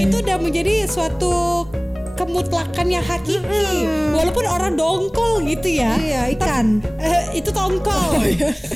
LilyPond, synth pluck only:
\new Staff \with { instrumentName = "Synth pluck" } { \time 4/4 \key ees \minor \tempo 4 = 141 r8 ces''8 ees''4 ces''2 | r8 dis''4 des''8 r2 | r8 ces''8 des''4 des''4. ces''8 | r8 f''4 ees''8 r2 |
r8 ces''8 ees''4 ces''2 | }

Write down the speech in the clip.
itu iya. udah menjadi suatu kemutlakan yang hakiki walaupun orang dongkol gitu ya Iya, ikan. Eh, itu tongkol